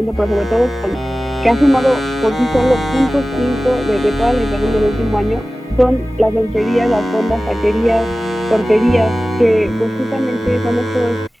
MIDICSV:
0, 0, Header, 1, 6, 480
1, 0, Start_track
1, 0, Tempo, 796813
1, 68, Time_signature, 4, 2, 24, 8
1, 6793, End_track
2, 0, Start_track
2, 0, Title_t, "Cello section"
2, 0, Program_c, 0, 48
2, 0, Note_on_c, 0, 60, 61
2, 0, Note_on_c, 0, 68, 76
2, 62, Note_off_c, 0, 60, 0
2, 65, Note_off_c, 0, 68, 0
2, 71, Note_on_c, 0, 58, 52
2, 72, Note_on_c, 0, 68, 65
2, 74, Note_on_c, 0, 53, 58
2, 76, Note_on_c, 0, 73, 58
2, 1974, Note_off_c, 0, 53, 0
2, 1975, Note_off_c, 0, 73, 0
2, 1988, Note_on_c, 0, 63, 60
2, 1993, Note_on_c, 0, 52, 58
2, 3881, Note_off_c, 0, 58, 0
2, 3882, Note_off_c, 0, 68, 0
2, 3886, Note_off_c, 0, 52, 0
2, 3916, Note_on_c, 0, 54, 62
2, 3924, Note_on_c, 0, 70, 73
2, 5805, Note_off_c, 0, 54, 0
2, 5809, Note_off_c, 0, 70, 0
2, 5827, Note_on_c, 0, 55, 59
2, 5827, Note_on_c, 0, 72, 71
2, 5834, Note_on_c, 0, 60, 57
2, 6759, Note_off_c, 0, 63, 0
2, 6779, Note_off_c, 0, 55, 0
2, 6793, Note_off_c, 0, 60, 0
2, 6793, Note_off_c, 0, 72, 0
2, 6793, End_track
3, 0, Start_track
3, 0, Title_t, "Grand piano"
3, 0, Program_c, 1, 0
3, 0, Control_c, 1, 64, 127
3, 0, Note_on_c, 1, 56, 38
3, 0, Note_on_c, 1, 57, 43
3, 0, Note_on_c, 1, 60, 41
3, 0, Note_on_c, 1, 63, 45
3, 0, Note_on_c, 1, 78, 52
3, 61, Note_off_c, 1, 56, 0
3, 70, Note_off_c, 1, 57, 0
3, 76, Control_c, 1, 64, 0
3, 77, Note_off_c, 1, 63, 0
3, 80, Note_off_c, 1, 60, 0
3, 88, Note_off_c, 1, 78, 0
3, 179, Control_c, 1, 64, 127
3, 1514, Note_on_c, 1, 53, 51
3, 1516, Note_on_c, 1, 56, 48
3, 1521, Note_on_c, 1, 58, 48
3, 1521, Note_on_c, 1, 61, 46
3, 1522, Note_on_c, 1, 68, 58
3, 1987, Note_off_c, 1, 56, 0
3, 1991, Note_off_c, 1, 53, 0
3, 1991, Note_off_c, 1, 58, 0
3, 1994, Note_off_c, 1, 61, 0
3, 1994, Note_on_c, 1, 52, 50
3, 1995, Note_off_c, 1, 68, 0
3, 1996, Note_on_c, 1, 56, 44
3, 1997, Control_c, 1, 64, 0
3, 2000, Note_on_c, 1, 58, 45
3, 2003, Note_on_c, 1, 63, 45
3, 2007, Note_on_c, 1, 66, 58
3, 2105, Control_c, 1, 64, 127
3, 2279, Note_off_c, 1, 52, 0
3, 2280, Note_off_c, 1, 56, 0
3, 2282, Note_off_c, 1, 58, 0
3, 2283, Note_off_c, 1, 63, 0
3, 2285, Note_off_c, 1, 66, 0
3, 2789, Note_on_c, 1, 52, 57
3, 2791, Note_on_c, 1, 56, 49
3, 2792, Note_on_c, 1, 58, 53
3, 2795, Note_on_c, 1, 63, 49
3, 2800, Note_on_c, 1, 66, 56
3, 3394, Note_off_c, 1, 52, 0
3, 3395, Note_off_c, 1, 56, 0
3, 3396, Note_off_c, 1, 58, 0
3, 3397, Note_off_c, 1, 63, 0
3, 3400, Note_off_c, 1, 66, 0
3, 3911, Control_c, 1, 64, 0
3, 4035, Control_c, 1, 64, 127
3, 5341, Note_on_c, 1, 54, 54
3, 5343, Note_on_c, 1, 51, 61
3, 5344, Note_on_c, 1, 70, 55
3, 5350, Note_on_c, 1, 59, 57
3, 5354, Note_on_c, 1, 66, 67
3, 5819, Note_off_c, 1, 54, 0
3, 5820, Note_off_c, 1, 51, 0
3, 5820, Note_off_c, 1, 70, 0
3, 5823, Note_off_c, 1, 59, 0
3, 5825, Note_off_c, 1, 66, 0
3, 5825, Control_c, 1, 64, 0
3, 6793, End_track
4, 0, Start_track
4, 0, Title_t, "Baritone saxophone"
4, 0, Program_c, 2, 67
4, 90, Note_on_c, 2, 46, 80
4, 570, Note_on_c, 2, 48, 79
4, 579, Note_off_c, 2, 46, 0
4, 892, Note_on_c, 2, 49, 88
4, 901, Note_off_c, 2, 48, 0
4, 1388, Note_on_c, 2, 51, 91
4, 1397, Note_off_c, 2, 49, 0
4, 1856, Note_on_c, 2, 49, 85
4, 1865, Note_off_c, 2, 51, 0
4, 3757, Note_off_c, 2, 49, 0
4, 3932, Note_on_c, 2, 42, 86
4, 4401, Note_on_c, 2, 44, 85
4, 4411, Note_off_c, 2, 42, 0
4, 4720, Note_on_c, 2, 46, 93
4, 4729, Note_off_c, 2, 44, 0
4, 5197, Note_on_c, 2, 47, 94
4, 5206, Note_off_c, 2, 46, 0
4, 5679, Note_on_c, 2, 45, 89
4, 5688, Note_off_c, 2, 47, 0
4, 6793, Note_off_c, 2, 45, 0
4, 6793, End_track
5, 0, Start_track
5, 0, Title_t, "Upright bass"
5, 0, Program_c, 3, 32
5, 72, Note_on_c, 3, 37, 65
5, 539, Note_off_c, 3, 37, 0
5, 549, Note_on_c, 3, 36, 71
5, 1018, Note_off_c, 3, 36, 0
5, 1042, Note_on_c, 3, 34, 72
5, 1502, Note_off_c, 3, 34, 0
5, 1516, Note_on_c, 3, 31, 73
5, 1978, Note_off_c, 3, 31, 0
5, 2000, Note_on_c, 3, 30, 67
5, 2461, Note_off_c, 3, 30, 0
5, 2477, Note_on_c, 3, 28, 76
5, 2938, Note_off_c, 3, 28, 0
5, 2962, Note_on_c, 3, 32, 67
5, 3251, Note_off_c, 3, 32, 0
5, 3434, Note_on_c, 3, 34, 75
5, 3893, Note_off_c, 3, 34, 0
5, 3906, Note_on_c, 3, 35, 68
5, 4200, Note_off_c, 3, 35, 0
5, 4388, Note_on_c, 3, 37, 76
5, 4849, Note_off_c, 3, 37, 0
5, 4877, Note_on_c, 3, 39, 71
5, 5334, Note_off_c, 3, 39, 0
5, 5353, Note_on_c, 3, 42, 74
5, 5811, Note_off_c, 3, 42, 0
5, 5826, Note_on_c, 3, 45, 67
5, 6288, Note_off_c, 3, 45, 0
5, 6305, Note_on_c, 3, 43, 74
5, 6772, Note_off_c, 3, 43, 0
5, 6793, End_track
6, 0, Start_track
6, 0, Title_t, "Muted upright bass strokes"
6, 4233, Note_on_c, 9, 29, 33
6, 4293, Note_off_c, 9, 29, 0
6, 6793, End_track
0, 0, End_of_file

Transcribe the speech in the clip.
pero sobre todo con que ha sumado por sí solo 0.5 de, de toda la inflación del último año, son las loncherías, las fondas, taquerías, torterías, que pues justamente son estos